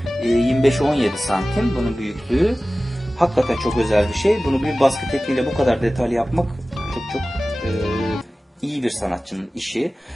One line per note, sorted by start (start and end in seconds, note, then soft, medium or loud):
0.04 0.32 G1 loud
0.04 0.20 D5 loud
0.23 0.65 E5 loud
0.33 0.49 B1 medium
0.50 0.78 B1 loud
0.69 0.82 D5 medium
0.78 0.95 D2 loud
0.84 0.99 B4 medium
0.95 1.23 E2 medium
0.95 1.12 D5 medium
1.14 1.27 B4 loud
1.24 1.40 D2 medium
1.29 1.87 G4 loud
1.41 1.85 B1 medium
1.86 2.15 D2 loud
2.15 2.32 G2 medium
2.33 2.61 D2 medium
2.61 2.77 F#2 medium
2.78 3.06 C2 medium
3.07 3.23 D2 medium
3.24 3.52 A2 medium
3.43 3.56 D6 loud
3.53 3.69 D2 medium
3.58 3.71 C6 loud
3.70 3.98 C2 medium
3.70 4.60 A#5 loud
3.98 4.14 E2 medium
4.15 4.43 E2 medium
4.45 4.60 G2 medium
4.61 4.89 A2 medium
4.61 4.78 G5 medium
4.79 4.95 A#5 medium
4.90 5.06 G2 medium
4.95 5.08 G5 medium
5.06 5.51 E2 loud
5.06 5.23 D5 loud
5.24 5.68 C5 loud
5.52 5.80 G1 loud
5.81 5.98 C2 loud
5.98 6.26 G1 medium
6.27 6.43 B1 medium
6.43 6.72 F1 medium
6.72 6.89 G1 loud
6.77 6.91 D6 loud
6.89 7.17 D2 loud
6.94 7.09 A#5 medium
7.09 7.23 G5 medium
7.18 7.35 F2 medium
7.23 7.37 F5 loud
7.35 7.63 D2 loud
7.40 7.53 D5 medium
7.54 7.69 C5 loud
7.64 7.80 F#2 medium
7.69 7.82 A#4 loud
7.81 8.09 F#2 loud
7.81 7.98 F4 medium
8.00 8.14 D4 medium
8.10 8.21 A2 loud
8.14 8.21 C#4 medium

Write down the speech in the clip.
Ee, 25-17 santim bunun büyüklüğü. Hakikaten çok özel bir şey. Bunu bir baskı tekniğiyle bu kadar detaylı yapmak çok çok e, iyi bir sanatçının işi.